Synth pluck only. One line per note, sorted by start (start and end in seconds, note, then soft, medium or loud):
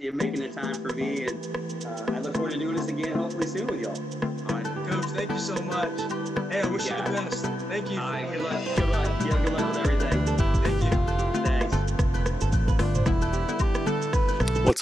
0.20 0.41 E3 medium
0.20 0.41 A3 medium
0.20 0.41 B3 medium
0.20 0.41 G4 loud
0.63 0.98 E3 medium
0.63 0.98 A3 medium
0.63 0.98 B3 medium
0.63 0.98 G4 medium
1.01 1.26 E3 medium
1.01 1.26 A3 medium
1.01 1.26 B3 medium
1.01 1.26 G4 medium
2.08 2.33 E3 medium
2.08 2.33 A3 medium
2.08 2.33 B3 medium
2.08 2.33 G4 medium
2.34 2.55 D3 medium
2.34 2.55 A3 medium
2.34 2.55 C4 medium
2.34 2.55 F4 loud
2.77 3.12 D3 medium
2.77 3.12 A3 medium
2.77 3.12 C4 medium
2.77 3.13 F4 medium
3.15 3.40 D3 medium
3.15 3.40 A3 medium
3.15 3.40 C4 medium
3.15 3.40 F4 medium
4.22 4.47 D3 medium
4.22 4.47 A3 medium
4.22 4.47 C4 medium
4.22 4.47 F4 medium
4.49 4.69 D3 medium
4.49 4.69 G3 medium
4.49 4.69 B3 medium
4.49 4.70 E4 loud
4.91 5.26 D3 medium
4.91 5.27 G3 medium
4.91 5.27 B3 medium
4.91 5.27 E4 medium
5.29 5.54 D3 medium
5.29 5.54 G3 medium
5.29 5.54 B3 medium
5.29 5.54 E4 medium
6.36 6.61 D3 medium
6.36 6.61 G3 medium
6.36 6.62 B3 medium
6.36 6.62 E4 medium
6.63 6.84 C3 medium
6.63 6.84 G3 medium
6.63 6.84 B3 medium
6.63 6.84 E4 loud
7.05 7.41 C3 medium
7.05 7.41 G3 medium
7.05 7.41 B3 medium
7.05 7.41 E4 medium
7.44 7.69 C3 medium
7.44 7.69 G3 medium
7.44 7.69 B3 medium
7.44 7.69 E4 medium
8.50 8.76 C3 medium
8.50 8.76 G3 medium
8.50 8.76 B3 medium
8.50 8.76 E4 medium
8.77 8.98 B2 loud
8.77 8.98 G3 medium
8.77 8.98 A3 medium
8.77 8.98 E4 loud
9.19 9.55 B2 medium
9.19 9.55 G3 medium
9.19 9.55 A3 medium
9.19 9.55 E4 medium
9.57 9.83 B2 medium
9.57 9.83 G3 medium
9.57 9.83 A3 medium
9.57 9.83 E4 medium
10.65 10.90 B2 medium
10.65 10.90 G3 medium
10.65 10.90 A3 medium
10.65 10.90 E4 medium
10.91 11.12 D3 loud
10.91 11.12 A3 medium
10.91 11.12 C4 medium
10.91 11.12 F4 loud
11.34 11.69 D3 medium
11.34 11.70 A3 medium
11.34 11.70 C4 medium
11.34 11.70 F4 medium
11.72 11.97 D3 medium
11.72 11.97 A3 medium
11.72 11.97 C4 medium
11.72 11.97 F4 medium
12.79 13.04 D3 medium
12.79 13.04 A3 medium
12.79 13.04 C4 medium
12.79 13.04 F4 medium
13.06 13.26 D3 loud
13.06 13.27 G3 medium
13.06 13.27 B3 medium
13.06 13.27 E4 loud
13.48 13.84 D3 medium
13.48 13.84 G3 medium
13.48 13.84 B3 medium
13.48 13.84 E4 medium
13.87 14.12 D3 medium
13.87 14.12 G3 medium
13.87 14.12 B3 medium
13.87 14.12 E4 medium